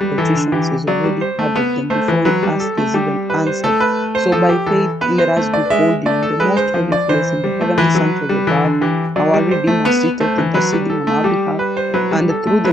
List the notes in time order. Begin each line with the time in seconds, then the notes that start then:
Already playing: B4
0.01 G3
0.18 E3 A4
0.35 D3
0.52 E3 G4
0.87 F#3 D5
1.04 G3
1.21 C5
1.39 A3
1.56 B3 B4
1.90 A3 C5
2.08 E3
2.25 F#3 B4
2.43 G3
2.60 A4
2.77 A3
2.94 G3 G4
3.30 B4
3.47 C5
3.64 A3 A4
3.80 B4
4.15 C5
4.32 F3 A4
4.49 G4
4.66 E3 A4
5.01 B3 B4
5.18 C5
5.37 A3
5.54 D5
5.70 G#3 E5
6.06 A3 D5
6.23 A4
6.40 G#3 B4
6.57 C5
6.74 F3
6.92 D5
7.09 E3 C5
7.44 G3
7.61 A3
7.78 E3 B4
7.95 F#3
8.29 G3
8.47 E3 A4
8.64 D3
8.81 E3 G4
9.16 F#3 D5
9.34 G3
9.51 C5
9.67 A3
9.85 B3 B4
10.20 A3 C5
10.38 E3
10.54 F#3 B4
10.72 G3
10.90 A4
11.07 A3
11.24 G3 G4
11.59 B4
11.77 C5
11.94 F#3 B4
12.11 G3
12.29 A4
12.47 A3
12.64 F#3 B4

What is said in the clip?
petitions, has already heard of them. Before we ask, has even answered. So by faith, let us behold him in the most holy place in the heavenly sanctuary above, our Redeemer seated interceding on our behalf, and through the